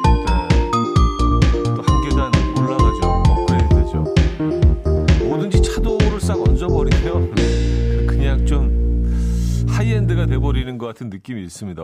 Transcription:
<<
  \new Staff \with { instrumentName = "Synth bell" } { \time 4/4 \key bes \major \tempo 4 = 131 a''8 bes''4 ees'''8 d'''2 | c'''2 c'''8 g''8 a''8. r16 | r1 | r1 |
r1 | r1 | }
  \new Staff \with { instrumentName = "FM electric piano" } { \time 4/4 \key bes \major <d' f' bes'>8. r16 <d' f' bes'>8 r16 <d' f' g'>8 r16 <d' f' bes'>8 r16 <d' f' bes'>8 r16 | <ees' g' c''>8. r16 <ees' g' c''>8 r16 <ees' g' c''>16 <f' a' c''>8 <f' a' ees''>8 r16 <f' a' c''>8 r16 | <f' g' ees''>8 r16 <f' g' ees''>8. r16 <f' g' ees''>8 r16 <f' g' ees''>8 r16 <f' g' a'>8 r16 | <f' g' a'>8 r16 <f' g' a'>8. r16 <f' g' a'>8 r16 <f' g' a'>8 r16 <f' g' a'>8 r16 |
<d' f' bes'>1~ | <d' f' bes'>1 | }
  \new Staff \with { instrumentName = "Analog synth bass" } { \clef bass \time 4/4 \key bes \major bes,,16 r16 bes,,16 r16 bes,,16 r16 bes,16 r16 bes,,16 r16 bes,,16 bes,,16 bes,,16 r16 bes,16 r16 | c,16 r16 c,16 r16 c,16 r16 c16 r16 f,,16 r16 f,,16 f,,16 f,,16 r16 f,16 r16 | ees,16 r16 ees,16 r16 ees,16 r16 ees16 r16 ees,16 r16 ees,16 ees,16 ees,16 r16 ees16 r16 | f,,16 r16 f,,16 r16 f,,16 r16 f,16 r16 f,,16 r16 f,,16 f,,16 f,,16 r16 f,16 r16 |
bes,,1~ | bes,,1 | }
  \new DrumStaff \with { instrumentName = "Drums" } \drummode { \time 4/4 <hh bd>8 hh8 <hh bd sn>8 hh8 <hh bd>8 hh8 <hh bd sn>8 hh8 | <hh bd>8 hh8 <hh bd sn>8 hh8 <hh bd>8 hh8 <hh bd tommh>8 <hh toml>16 tomfh16 | bd4 <bd sn>4 bd4 <bd sn>4 | bd4 <bd sn>4 bd4 <bd sn>4 |
<cymc sn>4 r4 r4 r4 | r4 r4 r4 r4 | }
>>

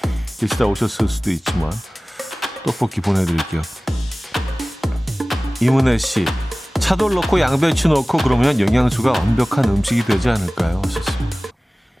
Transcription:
\new DrumStaff \with { instrumentName = "Drums" } \drummode { \time 4/4 \tempo 4 = 125 <hh bd>16 hh16 <hh hho>16 <hh sn>16 <hc hh bd sn>16 <hh ss>16 hho16 hh16 <hh bd>16 hh16 <hh hho>16 hh16 <hc hh bd sn>16 hh16 <hh hho>16 <hh sn>16 | hh16 hh16 <hh hho ss>16 <hc hh sn>16 <hc hh sn>16 <hh ss>16 <hh hho sn>16 hh16 hh16 <hh sn>16 hho16 <hc hh>16 <hc hh>16 hh16 <hh hho>16 <hh sn>16 | <cymc hh bd cymr ss>16 hh16 <hh hho cymr>16 <hh sn>16 <hc hh bd cymr ss sn>16 <hh ss>16 <cgho hho cymr sn>16 hh16 <hh bd cymr ss>16 hh16 <hh hho cymr toml>16 <cgho hh ss>16 <hc hh bd cymr sn>16 <cgho hh>16 <hh hho cymr>16 <cgho hh ss sn>16 | <hh bd cymr>16 hh16 <hh hho cymr ss>16 <hc hh ss sn>16 <hc hh bd cymr sn>16 hh16 <hh hho cymr ss>16 hh16 <hh bd cymr>16 hh16 <cgho hh hho bd cymr ss>16 <hc hh>16 <hc hh bd cymr sn>16 <cgho hh toml>16 <hh hho cymr>16 <hh sn>16 |
<hh bd cymr>16 <hh ss>16 <hh hho cymr>16 <hh sn>16 <hc hh bd cymr sn>16 <hh ss>16 <cgho hho cymr sn>16 hh16 <hh bd cymr>16 <hh ss>16 <hh hho cymr toml>16 <cgho hh>16 <hc hh bd cymr ss sn>16 <cgho hh>16 <hh hho cymr>16 <cgho hh sn>16 | <hh bd cymr ss>16 hh16 <hh hho cymr ss>16 <hc hh sn>16 <hc hh bd cymr ss sn>16 <hh ss>16 <hh hho cymr>16 <hh ss>16 <hh bd cymr>16 hh16 <cgho hh hho bd cymr>16 <hc hh ss>16 <hc hh bd cymr sn>16 <cgho hh toml>16 <hh hho cymr>16 <hh ss sn>16 | }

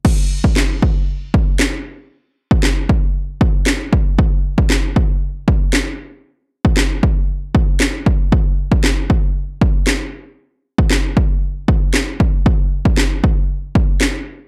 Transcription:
\new DrumStaff \with { instrumentName = "Drums" } \drummode { \time 4/4 \tempo 4 = 116 <cymc bd>8. bd16 <hc sn>8 bd8 r8 bd8 <hc sn>4 | r8. bd16 <hc sn>8 bd8 r8 bd8 <hc sn>8 bd8 | bd8. bd16 <hc sn>8 bd8 r8 bd8 <hc sn>4 | r8. bd16 <hc sn>8 bd8 r8 bd8 <hc sn>8 bd8 |
bd8. bd16 <hc sn>8 bd8 r8 bd8 <hc sn>4 | r8. bd16 <hc sn>8 bd8 r8 bd8 <hc sn>8 bd8 | bd8. bd16 <hc sn>8 bd8 r8 bd8 <hc sn>4 | }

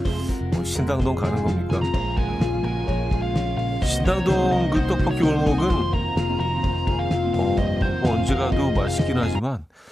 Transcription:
<<
  \new Staff \with { instrumentName = "Lead electric guitar" } { \time 4/4 \key f \phrygian \tempo 4 = 128 r2. r8 aes''16 bes''16~ | bes''8 aes''4 aes''4~ aes''16 f''8. f''8 | ees''8 des''8 c''8 ees''8 c''8. des''16 c''8 aes''16 c'''16~ | c'''8 bes''4 bes''4~ bes''16 f''8. f''8 |
ees''8 c''8 f''8 f''8 ees''8. f''16 ees''8 aes''16 bes''16 | }
  \new Staff \with { instrumentName = "Clean electric guitar" } { \time 4/4 \key f \phrygian <aes' c''>8 <ges' bes'>8 <f' aes'>8 <ges' bes'>8 <aes' c''>8 <f' aes'>8 <c' f'>4 | <aes' c''>8 <ges' bes'>8 <f' aes'>8 <ges' bes'>8 <bes' des''>8 <f' aes'>8 <des' f'>4 | <ges' c''>8 <ges' bes'>8 <ees' aes'>8 <ges' bes'>8 <ees' ges'>4. <ees' ges'>8 | <f' c''>8 <ges' bes'>8 <f' aes'>8 <ges' bes'>8 <f' c''>8 <f' aes'>8 <c' f'>4 |
<f' c''>8 <ges' bes'>8 <f' aes'>8 <ges' bes'>8 <f' aes'>4. <f' aes'>8 | }
  \new Staff \with { instrumentName = "String machine" } { \time 4/4 \key f \phrygian << { r1 | <des aes bes>1 | <ees bes c''>1~ | <ees bes c''>1~ |
<ees bes c''>1 | } \\ { r1 | f'1 | ges'1 | f'1 |
ees'1 | } >> }
  \new Staff \with { instrumentName = "Steel-string acoustic guitar" } { \time 4/4 \key f \phrygian <f aes c' f'>16 <aes c' f'>4~ <aes c' f'>16 <f aes c' f'>4 <f aes c' f'>8 <f aes c' f'>8 <f aes c' f'>8 | <f aes des' f'>8 <f aes des' f'>8. <bes, f aes des' f'>8. <f aes des' f'>8 <f aes des' f'>8. <aes des' f'>8. | <ees bes c' ges'>8 <ees bes c' ges'>8. <c ees bes c' ges'>8. <ees bes c' ges'>8 <ees bes c' ges'>8. <bes c' ges'>8. | <ees bes c' f'>8 <ees bes c' f'>8. <f, c ees bes c' f'>8. <ees bes c' f'>8 <ees bes c' f'>8. <ees bes c' f'>8. |
<ees bes c' f'>8 <ees bes c' f'>8. <f, c ees bes c' f'>8. <ees bes c' f'>8 <ees bes c' f'>8. <ees bes c' f'>8. | }
  \new Staff \with { instrumentName = "Picked electric bass" } { \clef bass \time 4/4 \key f \phrygian f,,8 r16 f,,16 f,,8 f,,8 f,,8 f,,8 f,,8 f,,8 | bes,,4 bes,,8 bes,,8 bes,,8 bes,,8 bes,,8 bes,,8 | c,4 c,8 c,8 c,8 c,8 c,8 c,8 | f,,4 f,,8 f,,8 f,,8 f,,8 f,,8 f,,8 |
f,,4 f,,8 f,,8 f,,8 f,,8 f,,8 f,,8 | }
  \new DrumStaff \with { instrumentName = "Drums" } \drummode { \time 4/4 <cymc bd>8 <hh bd>8 <hh sn>8 hh8 <bd sn>8 sn16 sn16 sn8 sn16 sn16 | <cymc bd>8 <bd cymr>8 <cymr sn>8 cymr8 <bd cymr>8 <bd cymr>8 <cymr sn>8 <hho cymr>8 | <hhp bd cymr>8 <bd cymr>8 <cymr sn>8 cymr8 <bd cymr>8 <bd cymr>8 <cymr sn>8 <hho bd cymr>8 | <hhp bd cymr>8 <bd cymr>8 <cymr sn>8 cymr8 <bd cymr>8 <bd cymr>8 <cymr sn>8 <hho cymr>8 |
<hhp bd cymr>8 <bd cymr>8 <cymr sn>8 <bd cymr>8 <bd cymr>8 <bd cymr>8 <cymr sn>8 <hho cymr>8 | }
>>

